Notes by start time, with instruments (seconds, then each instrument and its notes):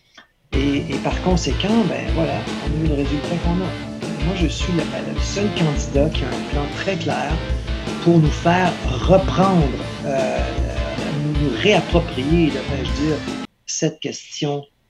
0.53 overdriven electric guitar A2 E3 A3, transistor combo organ E4 A4 C5, kick, open hi-hat
0.71 overdriven electric guitar A2 E3, transistor combo organ E4 A4 D5
0.89 transistor combo organ E4 A4 C5, muted overdriven electric guitar stroke, snare, open hi-hat
1.11 overdriven electric guitar C3 G3 C4, transistor combo organ E4 A4 C5, kick
1.31 transistor combo organ E4 A4 C5, muted overdriven electric guitar stroke, kick, open hi-hat
1.40 snare
1.50 overdriven electric guitar A2 E3 A3, transistor combo organ E4 A4, kick
1.55 transistor combo organ C5
1.69 overdriven electric guitar G2 D3 G3, transistor combo organ E4 A4, snare, open hi-hat
1.74 transistor combo organ D5
1.89 overdriven electric guitar A2 E3, transistor combo organ E4 A4 C5
2.06 overdriven electric guitar A2 E3 A3, transistor combo organ E4, kick, open hi-hat
2.11 transistor combo organ A4 C5
2.24 overdriven electric guitar C3 G3, transistor combo organ E4 A4 C5
2.28 overdriven electric guitar C4
2.45 overdriven electric guitar A2 E3 A3, transistor combo organ E4 A4 C5, snare, open hi-hat
2.64 overdriven electric guitar A2 E3, transistor combo organ E4 A4 D5, kick
2.79 transistor combo organ E4 A4 D5
2.85 overdriven electric guitar A2 E3, kick, open hi-hat
2.96 snare
3.00 transistor combo organ C4 G4 C5
3.05 overdriven electric guitar C3 G3 C4, kick
3.24 snare, open hi-hat
3.41 overdriven electric guitar D3, transistor combo organ E4 A4 C5, kick
3.45 overdriven electric guitar A3 D4
3.62 overdriven electric guitar D3 A3 D4, transistor combo organ D4 A4 D5, open hi-hat
3.81 overdriven electric guitar D3 A3, transistor combo organ D4 A4 E5
4.00 transistor combo organ D4 A4 D5, muted overdriven electric guitar stroke, snare, open hi-hat
4.17 overdriven electric guitar F3, transistor combo organ D4 A4 D5
4.22 overdriven electric guitar C4 F4, kick
4.36 transistor combo organ D4 A4 D5
4.40 muted overdriven electric guitar stroke, kick, open hi-hat
4.58 overdriven electric guitar D3, transistor combo organ D4 A4 C5, kick
4.62 overdriven electric guitar A3 D4
4.77 overdriven electric guitar C3, transistor combo organ D4 A4 D5, snare, open hi-hat
4.81 overdriven electric guitar G3 C4
4.96 transistor combo organ D4 A4 D5
5.00 overdriven electric guitar D3 A3
5.15 overdriven electric guitar D3 A3 D4, transistor combo organ D4 A4 D5, kick, open hi-hat
5.31 transistor combo organ D4 A4 D5
5.37 overdriven electric guitar F3 C4 F4
5.51 transistor combo organ D4 A4 C5
5.56 overdriven electric guitar D3 A3 D4, snare, open hi-hat
5.71 transistor combo organ D4 A4 D5
5.76 overdriven electric guitar D3 A3, kick
5.91 transistor combo organ D4 A4 B4, open hi-hat
5.95 overdriven electric guitar D3 A3, kick
6.13 overdriven electric guitar F3 C4 F4, transistor combo organ C4 F4 C5 F5, kick
6.32 transistor combo organ G5, snare, open hi-hat
6.47 transistor combo organ D4 A4 D5 A5
6.53 overdriven electric guitar G3 D4 G4, kick
6.71 overdriven electric guitar A2 E3 A3, transistor combo organ E4 A4 C5, crash
6.87 transistor combo organ E4 A4 D5
6.92 overdriven electric guitar A2 E3
7.10 transistor combo organ E4 A4 C5, muted overdriven electric guitar stroke, snare, open hi-hat
7.26 overdriven electric guitar C3, transistor combo organ E4 A4 B4, kick
7.31 overdriven electric guitar G3 C4
7.39 transistor combo organ E4 A4 C5
7.48 muted overdriven electric guitar stroke, kick, open hi-hat
7.65 overdriven electric guitar A2 E3, transistor combo organ E4 A4 C5, kick
7.69 overdriven electric guitar A3
7.83 overdriven electric guitar G2 D3 G3, transistor combo organ E4 A4 C5
7.87 snare, open hi-hat
8.02 overdriven electric guitar A2 E3, transistor combo organ E4 A4 B4
8.23 overdriven electric guitar A2 E3 A3, transistor combo organ E4 A4 B4, kick, open hi-hat
8.42 overdriven electric guitar C3 G3 C4, transistor combo organ E4 A4 D5
8.61 overdriven electric guitar A2 E3 A3, transistor combo organ E4 A4 D5, snare
8.65 open hi-hat
8.79 overdriven electric guitar A2 E3
8.83 transistor combo organ E4 A4 C5, kick
8.99 overdriven electric guitar A2 E3, transistor combo organ E4 A4 C5
9.04 kick, open hi-hat
9.17 overdriven electric guitar C3 G3 C4, transistor combo organ C4
9.22 transistor combo organ G4 C5, kick
9.43 snare, open hi-hat
9.56 overdriven electric guitar D3 A3 D4, transistor combo organ E4 A4 C5
9.62 kick
9.78 overdriven electric guitar D3 A3 D4, transistor combo organ D4 A4 D5, open hi-hat
9.98 overdriven electric guitar D3 A3, transistor combo organ D4 A4 D5
10.17 transistor combo organ D4 A4, muted overdriven electric guitar stroke, snare, open hi-hat
10.21 transistor combo organ F5
10.37 overdriven electric guitar F3 C4 F4, transistor combo organ D4 A4 F5, kick
10.55 transistor combo organ D4 A4 B4, muted overdriven electric guitar stroke, kick, open hi-hat
10.69 transistor combo organ A4, snare
10.73 transistor combo organ D4 D5
10.77 overdriven electric guitar D3 A3 D4, kick
10.93 overdriven electric guitar C3 G3, transistor combo organ D4 A4 F5
10.97 overdriven electric guitar C4, snare, open hi-hat
11.13 overdriven electric guitar D3 A3, transistor combo organ D4 A4 D5
11.32 overdriven electric guitar D3 A3 D4, transistor combo organ D4 A4 D5, kick, open hi-hat
11.52 overdriven electric guitar F3 C4 F4, transistor combo organ D4 A4 D5
11.71 overdriven electric guitar D3 A3 D4, transistor combo organ D4 A4 D5, snare, open hi-hat
11.89 overdriven electric guitar F3 C4 F4, transistor combo organ C4 F4, kick
11.93 transistor combo organ C5
12.11 open hi-hat
12.21 snare
12.31 transistor combo organ C4 F4 A4, kick
12.47 overdriven electric guitar A3 E4 A4, transistor combo organ A4 D5, snare
12.52 transistor combo organ D4
12.67 overdriven electric guitar D3 A3 D4, transistor combo organ D4 A4 F5, floor tom
12.85 overdriven electric guitar A3 C4 E4, transistor combo organ A4, harmonica C5, kick, crash
12.89 transistor combo organ E4 C5
13.04 transistor combo organ E4 A4 B4
13.08 overdriven electric guitar A3 C4, ride
13.16 harmonica D5
13.25 overdriven electric guitar A3 C4, transistor combo organ E4 A4 D5, harmonica E5, snare, ride